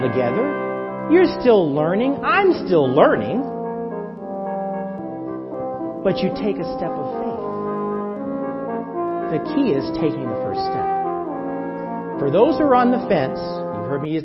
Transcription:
0.01 C2 G3 C4 G4 C5
0.87 C2 G3 E4
1.73 F2 C4
2.01 F3 A#3 F4 G#4
2.28 F3 G#3 F4 G#4
2.56 F2 C#4
2.83 F3 G#4 C#5
3.10 F3 C4 G#4 C#5
3.37 F2 A#3
3.64 G3 A#4 C#5
3.90 G3 G#3 A#4 C#5
4.18 F2 G3
4.45 G3 A#4 C#5
4.72 G3 A#4 C#5
4.99 C2 E4
5.26 G3 G4 C5
5.52 G3 C4 G4 C5
5.79 A#1 E4
6.06 G3 C4 G4 C5
6.32 G3 C#4 G4 C5
6.59 G#1 C4
6.85 F3 G#4 C5
7.11 F3 A#3 G#4 C5
7.38 G#1 G#3
7.64 F3 G#4 C5
7.90 F3 G#4 C5
8.16 A#1 C#4
8.42 G3 G4 C#5
8.68 G3 A#3 G4 C#5
8.94 A#1 F4
9.19 G3 G4 C#5
9.46 G3 D#4 G4 C#5
9.72 C2 E4
9.99 G3 G4 C5
10.25 G3 C4 G4 C5
10.51 F2 G4
10.78 F3 G#4 C5
11.04 F3 F4 G#4 C5
11.30 A#1 F3 C#4 A#4 C#5
11.86 A#3
12.13 C2 C3 E4 G4 C5
12.42 C4
12.70 G3
12.99 F2 C3 F3 G#4 C5

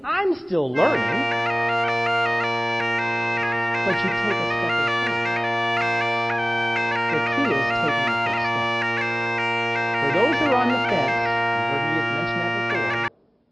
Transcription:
0.75 A#2 A#3 C5
0.95 A#4
1.09 A#4 C5
1.32 D5
1.46 D#5 F5
1.69 F5
1.84 G5
1.88 D5
2.07 F5
2.26 D#5
2.40 D5 F5
2.80 A#4
2.99 C5
3.37 A#4
3.43 G#4
3.52 A#4
3.75 C5
3.90 A#4 D5
4.08 A#4 C5
4.31 D5
4.51 D#5
4.69 F5
4.88 D5
5.07 A#4
5.26 C5
5.36 D#5
5.44 D5
5.77 F5
5.81 C5
6.01 D5
6.30 G#5
6.38 G5
6.76 C5
6.91 D5
6.96 A#4
7.10 A#4 C5
7.27 D#5
7.33 D5
7.45 F5
7.51 D#5
7.71 F5
7.88 D5
8.08 F5
8.26 D#5
8.33 D#5 F5
8.45 D5
8.82 A#4
8.97 C5 D5
9.38 A#4
9.76 C5
9.94 A#4
10.10 A#4 C5
10.33 D5
10.46 F5
10.52 D#5
10.70 F5
10.85 G5
10.89 D5
11.08 C5
11.18 C5
11.26 A#4
12.70 D5
12.74 C5
12.90 A#4 D5
13.04 D5

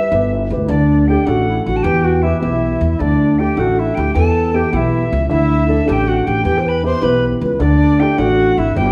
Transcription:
Already playing: G3 G4 B4 E5
0.11 G1 E4 G4 B4
0.50 D2 E4 G4 B4
0.61 E4
0.68 D2 D3 D4 D5
1.08 D4 E4 G4 A4 G5
1.26 A1 D4 E4 F#4 A4 F#5
1.49 E4
1.66 A1 F#4 F#5
1.76 A5
1.83 E2 E3 G4 G5
2.04 F#4
2.22 B3 E4 G4 E5
2.41 B1 B3 E4 G4 E5
2.81 E2
2.93 E4
2.99 D2 D3 D4 D5
3.38 D4 E4 G4 A4 G5
3.56 A1 D4 E4 F#4 A4 F#5
3.79 E4 E5
3.95 D2 G5
3.99 G4
4.14 E2 E3 A4 A5
4.53 B3 E4 G4 G5
4.71 B1 B3 E4 G4 F#5
4.77 E5
5.12 C#2
5.29 D2 D3 E4 E5
5.68 D4 E4 A4
5.86 A1 D4 E4 G4 A4 A5
5.93 G5
6.08 F#4 F#5
6.26 A1 G4 G5
6.44 E2 E3 G4 G5
6.58 C5
6.66 B4 B5
6.83 B3 E4 G4 C5 C6
7.01 B1 B3 E4 G4 B4 B5
7.42 C#2 B4
7.60 D2 D3 D4 D5
7.99 D4 E4 G4 A4 G5
8.17 A1 D4 E4 F#4 A4 F#5
8.58 G#1 E4 E5
8.76 G1 G3 G4 G5

